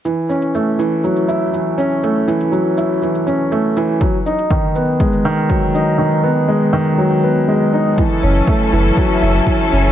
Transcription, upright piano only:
X:1
M:4/4
L:1/8
Q:1/4=121
K:F#dor
V:1 name="Upright piano" clef=bass
E, C A, E, F, E E, C | A, E, F, E E, C A, E, | F, D D, B, G, D, F, D | D, B, G, D, F, B, G, D |
E, C A, E, F, E E, C |]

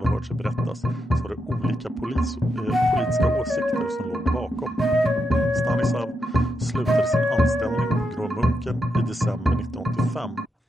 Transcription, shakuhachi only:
X:1
M:4/4
L:1/16
Q:1/4=115
K:none
V:1 name="Shakuhachi"
z16 | z4 _g2 _e4 _d2 _B3 z | z4 _e2 _d2 d6 z2 | z4 _e2 _d3- d/2 d/2 _B2 _A3 z |
z16 |]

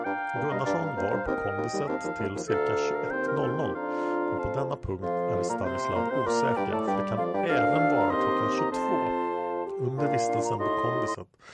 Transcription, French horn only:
X:1
M:2/4
L:1/16
Q:1/4=97
K:Bb
V:1 name="French horn"
D z B, G, D G, B, G, | C z B, G, C F, A, F, | D4 C4 | D4 C2 z2 |
F,3 B, C2 B, C | B,2 G, A, G,2 F, G, | D4 C4 | C4 F2 G2 |
D2 D2 E2 E2 |]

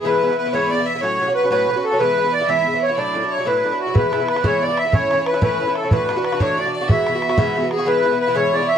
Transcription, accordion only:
X:1
M:6/8
L:1/8
Q:3/8=123
K:Emix
V:1 name="Accordion"
B2 B c d e | c2 B B2 A | B2 d e2 c | d2 c B2 F |
B2 B c d e | c2 B B2 A | B2 B c d d | e4- e G |
B2 B c d e |]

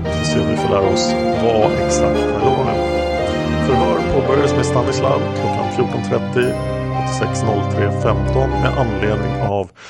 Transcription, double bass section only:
X:1
M:6/8
L:1/8
Q:3/8=76
K:Cm
V:1 name="Double bass section" clef=bass
E,,3 E,,3 | D,,3 D,,3 | E,,3 F,,,3 | G,,,3 G,,,2 z |
C,,3 G,,,3 | C,,3 C,,3 |]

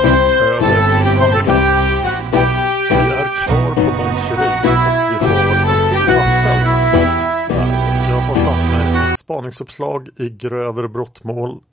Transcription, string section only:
X:1
M:4/4
L:1/8
Q:1/4=105
K:Em
V:1 name="String section"
[CEG] z [CEG]3 [CEG]3 | [B,EG] z [B,EG] z [B,^DF] [B,DF]3 | [B,EF] z [B,E]3 [B,EF]3 | [B,EG] z [B,EG]3 [B,EG]3 |]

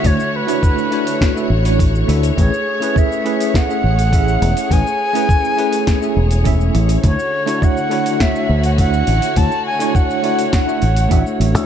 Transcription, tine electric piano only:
X:1
M:4/4
L:1/16
Q:1/4=103
K:Dlyd
V:1 name="Tine electric piano"
[A,DEFc] z2 [A,DEFc]3 [A,DEFc]3 [A,DEFe] z [A,DEFc]3 [A,DEFe]2 | [A,CEGB] z2 [A,CEGB]3 [A,CEGB]3 [A,CEGe] z2 [A,CEGe]4 | [A,CEGB] z2 [A,CEGB]3 [A,CEGB]3 [A,CEGe] z2 [A,CEGe]4 | [A,DEFc] z2 [A,DEFc]3 [A,DEFc]3 [A,DEFe] z2 [A,DEFe]4 |
[A,DEFc] z2 [A,DEFc]3 [A,DEFc]3 [A,DEFe] z2 [A,DEFe]4 |]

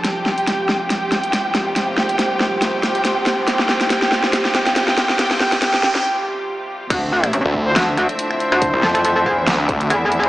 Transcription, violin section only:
X:1
M:4/4
L:1/8
Q:"Swing 16ths" 1/4=140
K:Dm
V:1 name="Violin section"
[Gg]4 [Gg]4 | [Gg]4 [Gg]4 | [Gg]2 [Gg]2 [Gg]2 [Gg]2 | [Gg] [Gg] [Gg] [Gg] z4 |
z8 | z8 |]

